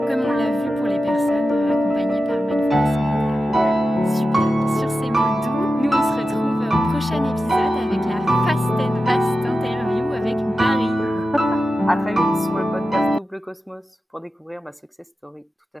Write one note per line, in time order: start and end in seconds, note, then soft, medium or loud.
0.00 2.67 C3 medium
0.00 1.69 A#3 soft
0.00 0.24 D4 soft
0.00 0.66 A#4 soft
0.00 0.02 D5 soft
0.00 0.20 D5 soft
0.00 0.02 E5 soft
0.00 0.20 E5 soft
0.24 0.56 D4 soft
0.24 0.44 D5 soft
0.24 0.43 E5 soft
0.24 1.06 A#5 soft
0.29 2.71 D6 soft
0.29 2.73 G6 soft
0.45 0.63 D5 soft
0.45 0.62 E5 soft
0.66 0.98 D4 soft
0.66 0.98 A#4 soft
0.86 1.04 D5 soft
0.86 1.05 E5 soft
1.07 1.40 D4 soft
1.07 1.40 A#5 medium
1.28 1.46 D5 soft
1.28 1.46 E5 medium
1.50 1.81 D4 soft
1.50 1.81 A#4 soft
1.69 2.01 A#3 soft
1.69 1.87 D5 soft
1.69 1.87 E5 soft
1.90 2.09 E5 medium
2.09 2.28 D5 soft
2.09 2.28 E5 medium
2.29 2.63 A#4 soft
2.50 2.71 D4 soft
2.50 2.69 D5 soft
2.50 2.69 E5 soft
2.70 6.69 D2 medium
2.70 3.51 E5 medium
2.70 3.51 F#5 medium
2.70 3.54 A5 medium
3.14 3.80 A3 soft
3.53 4.19 E4 medium
3.53 4.31 E5 medium
3.53 4.31 F#5 medium
3.53 4.35 B5 medium
3.96 4.59 F#3 soft
4.35 5.00 A2 soft
4.35 5.15 C#6 loud
4.76 5.39 A3 soft
5.14 5.79 E4 medium
5.14 5.90 A5 medium
5.14 5.90 B5 medium
5.14 5.94 D6 loud
5.54 5.94 D4 soft
5.92 6.57 E4 medium
5.92 6.69 A5 medium
5.92 6.68 B5 medium
5.92 6.72 E6 loud
6.32 6.72 A3 soft
6.71 10.55 E2 medium
6.71 7.47 A5 medium
6.71 7.47 B5 medium
6.71 7.51 D6 medium
7.12 7.75 A3 soft
7.49 8.14 F#4 medium
7.49 8.25 F#5 medium
7.49 8.25 G5 medium
7.49 8.27 B5 medium
7.90 8.53 G3 soft
8.27 8.91 B2 soft
8.27 9.03 A5 medium
8.27 9.03 B5 medium
8.27 9.06 D6 loud
8.69 9.31 A3 medium
9.06 9.69 F#4 medium
9.06 10.18 F#5 medium
9.06 10.18 G5 medium
9.06 10.21 B5 medium
9.47 9.85 E4 soft
9.85 10.45 F#4 medium
10.22 10.60 A3 medium
10.58 13.19 A2 medium
10.58 11.34 B5 medium
10.58 11.34 D6 medium
10.58 11.37 F#6 loud
10.99 11.62 A3 medium
11.38 12.01 D4 medium
11.38 12.12 A5 medium
11.38 12.13 B5 medium
11.38 12.16 E6 medium
11.79 12.40 G3 soft
12.16 12.78 E3 medium
12.16 12.90 A5 medium
12.16 12.90 B5 medium
12.16 12.93 D6 loud
12.56 13.18 A3 soft
12.92 13.19 D4 medium
12.92 13.19 E5 medium
12.92 13.19 G5 medium
12.92 13.19 B5 medium